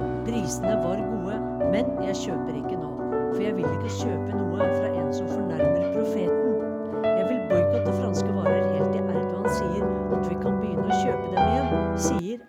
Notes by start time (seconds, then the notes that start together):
Already playing: B1 F#5
0.00 B3 D4 F#4
0.32 B3 D4 F#4
0.63 B3 D4 E5
0.68 F#4
0.99 B3 D4 F#4
1.32 B3 D4 F#4
1.60 F#2 D5
1.97 B3 D4 F#4
2.29 B3 D4 F#4
2.64 B3 D4 F#4
2.98 B3 D4 F#4
3.12 A4
3.31 B3 D4 F#4
3.63 G2 B4
3.99 B3 D4 G4
4.32 B3 D4 G4
4.60 B3 C#5
4.64 D4 G4
4.97 B3 D4 G4
5.30 B3 D4 G4
5.59 F#2 D5
5.94 A3 D4 A4
6.26 A3 D4 A4
6.59 A3 D4 A4
6.92 A3 D4 A4
7.04 E5
7.22 A3 D4 A4
7.50 G2 D5
7.85 G3 F#4 B4
8.16 G3 F#4 B4
8.46 G3 F#4 B4 C#5
8.79 G3 F#4 B4
9.14 G3 F#4 B4
9.45 D2 B4
9.81 G3 F#4 B4
10.11 G3 F#4 B4
10.45 G3 F#4 B4
10.77 G3 F#4 B4
10.90 F#5
11.08 G3 F#4 B4
11.37 E2 G5
11.71 G3 E4 B4
12.03 G3 E4 B4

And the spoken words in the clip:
Prisene var gode, men jeg kjøper ikke nå. For jeg vil ikke kjøpe noe fra en som fornærmer profeten. Jeg vil boikotte franske varer helt til Erdogan sier at vi kan begynne å kjøpe dem igjen, sier